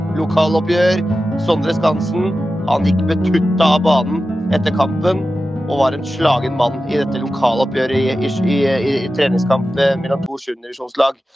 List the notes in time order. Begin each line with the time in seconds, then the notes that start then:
Already playing: G#2 E3
0.09 G#3
0.29 E3
0.50 G#3
0.69 E4
0.91 G#3
1.10 A2
1.32 C#4
1.53 E3
1.74 G#3
1.95 E3
2.18 G#3
2.37 C#4
2.59 G#3
2.79 F#2
2.98 D#4
3.21 F#3
3.42 A3
3.63 F#3
3.85 A3
4.07 D#4
4.29 A3
4.50 G#2
4.71 D#4
4.92 D#3
5.14 B3
5.35 D#3
5.56 B3
5.77 D#4
5.98 B3
6.21 C#3
6.44 E4
6.65 C#4
6.88 G#3
7.08 C#4
7.30 G#3
7.52 E4
7.72 G#3
7.93 A2
8.15 F#4
8.36 F#3
8.61 A3
8.83 B2
9.06 D#4
9.27 F#3
9.50 A3
9.75 E3
9.97 E4
10.22 G#3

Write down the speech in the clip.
Lokaloppgjør. Sondre Skansen han gikk betutta av banen etter kampen og var en slagen mann i dette lokaloppgjøret i, i, i, i, i treningskamp eh, mellom to sjuendedivisjonslag.